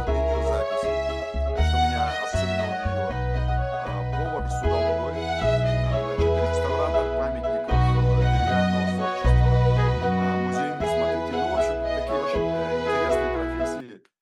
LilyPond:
<<
  \new Staff \with { instrumentName = "Violin section" } { \time 6/8 \key b \major \tempo 4. = 78 ais'4 cis''8 e''4 r8 | fis''4 dis''8 e''8 dis''8 cis''8 | b'8 dis''8 cis''8 b'4 r8 | \key e \major gis'8 b'8 fis''8 e''8 dis''8 cis''8 |
b'2~ b'8 r8 | fis'8 b'8 fis''8 dis''8. dis''16 cis''8 | b'2~ b'8 r8 | gis'8 b'8 fis''8 e''8 dis''8 cis''8 |
b'2~ b'8 r8 | }
  \new Staff \with { instrumentName = "Cavaquinho" } { \time 6/8 \key b \major <e' gis' cis'' e''>8 <e' gis' cis'' e''>16 <gis' cis'' e''>8 <gis' cis'' e''>16 <e' gis' cis'' e''>8 <e' gis' cis'' e''>16 <gis' cis'' e''>8 <gis' cis'' e''>16 | <dis' ais' dis'' fis''>8 <dis' ais' dis'' fis''>16 <ais' dis'' fis''>8 <ais' dis'' fis''>16 <fis' ais' cis'' fis''>8 <fis' ais' cis'' fis''>16 <ais' cis'' fis''>8 <ais' cis'' fis''>16 | <dis' b' dis'' fis''>8 <dis' b' dis'' fis''>16 <b' dis'' fis''>8 <b' dis'' fis''>16 <dis' b' dis'' fis''>8 <dis' b' dis'' fis''>16 <b' dis'' fis''>8 <b' dis'' fis''>16 | \key e \major <e' gis' b' e''>4 <e' gis' b' e''>8 <e' gis' b' e''>4 <gis' b' e''>8 |
<e' gis' b' e''>4 <e' gis' b' e''>8 <e' gis' b' e''>4 <gis' b' e''>8 | <dis' b' dis'' fis''>4 <dis' b' dis'' fis''>8 <dis' b' dis'' fis''>4 <b' dis'' fis''>8 | <dis' b' dis'' fis''>4 <dis' b' dis'' fis''>8 <dis' b' dis'' fis''>4 <b' dis'' fis''>8 | <e' gis' b' e''>4 <e' gis' b' e''>8 <e' gis' b' e''>4 <gis' b' e''>8 |
<e' gis' b' e''>4 <e' gis' b' e''>8 <e' gis' b' e''>4 <gis' b' e''>8 | }
  \new Staff \with { instrumentName = "Trumpet" } { \time 6/8 \key b \major r2. | r2. | r2. | \key e \major r2. |
r2. | r2. | r4 gis'8 fis'4~ fis'16 r16 | r2. |
r4 gis'8 fis'8 e'8. r16 | }
  \new Staff \with { instrumentName = "Violin section" } { \time 6/8 \key b \major << { r2. | r2. | r2. | \key e \major <e' gis'>2.~ |
<e' gis'>2. | <fis' dis''>2.~ | <fis' dis''>2. | <e' gis'>2.~ |
<e' gis'>2. | } \\ { r2. | r2. | r2. | b2.~ |
b2.~ | b2.~ | b2.~ | b2.~ |
b2. | } >> }
  \new Staff \with { instrumentName = "Upright bass" } { \clef bass \time 6/8 \key b \major cis,4. cis,4 cis,8 | dis,4. fis,4 fis,8 | b,,4. b,,4 b,,8 | \key e \major e,4. b,,4. |
e,4. b,,4. | b,,4. fis,4. | b,,4. fis,4. | e,4. b,,4. |
e,4. b,,4. | }
>>